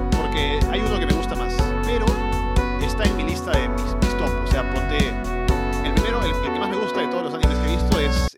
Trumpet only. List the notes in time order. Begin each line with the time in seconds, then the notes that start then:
0.14 A4
0.63 F#4
1.36 F#4
1.60 A4
2.09 A4
2.58 B4
2.82 A4
4.03 B4
4.52 F#4
5.25 F#4
5.49 A4
5.98 B4
6.47 A4
6.72 B4
7.93 C#5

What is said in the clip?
porque hay uno que me gusta más, pero está en mi lista de mis, mis top. O sea, ponte. El primero, el, que más me gusta de todos los animes que he visto es